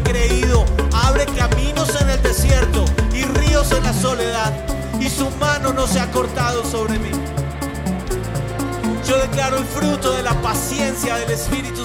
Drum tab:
CC |----------------|----------------|x---------------|----------------|
HH |x--xxx-xx--xx--x|xx-xxx-xxx-xxx-x|----------------|----------------|
SH |xxxxxxxxxxxxxxxx|xxxxxxxxxxxxxxxx|xxxxxxxxxxxxxxxx|xxxxxxxxxxxxxxxx|
SD |r--r--r--r--r--r|--r--r--r--r--r-|----------------|----------------|
T2 |--------------o-|---o---------o-o|----------------|----------------|
BD |o---o---o--oo---|o---o---o--oo---|----------------|----------------|

CC |----------------|----------------|
HH |----------------|----------------|
SH |xxxxxxxxxxxxxxxx|xxxxxxxxxxxxxxxx|
SD |----------------|----------------|
T2 |----------------|----------------|
BD |----------------|----------------|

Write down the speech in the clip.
creído, abre caminos en el desierto y ríos en la soledad. Y su mano no se ha cortado sobre mí. Yo declaro el fruto de la paciencia del Espíritu